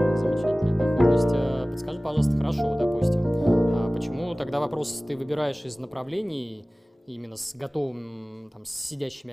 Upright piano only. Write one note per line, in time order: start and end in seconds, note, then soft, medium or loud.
0.00 0.25 D#4 medium
0.00 0.99 F4 medium
0.00 0.44 G4 medium
0.00 1.00 A4 medium
0.00 1.01 B4 medium
0.00 0.23 C5 medium
0.25 0.43 D#4 soft
0.25 0.42 C5 medium
0.44 0.79 G4 soft
0.44 0.79 D#5 medium
0.80 1.16 D#4 medium
0.80 1.16 C5 medium
0.98 2.13 A#2 medium
0.98 1.06 C4 medium
0.98 1.76 F4 medium
0.98 1.77 A4 medium
0.98 1.77 A#4 medium
1.05 1.79 D4 medium
2.58 2.78 A4 soft
2.58 2.78 F5 soft
2.80 3.00 F4 soft
2.80 3.00 D5 medium
3.02 3.22 C5 soft
3.24 3.40 D4 soft
3.24 3.50 A#4 medium
3.41 6.89 D4 medium
3.41 6.93 F4 medium
3.46 6.94 A#1 medium
3.46 6.96 A4 medium
3.52 7.00 A#4 medium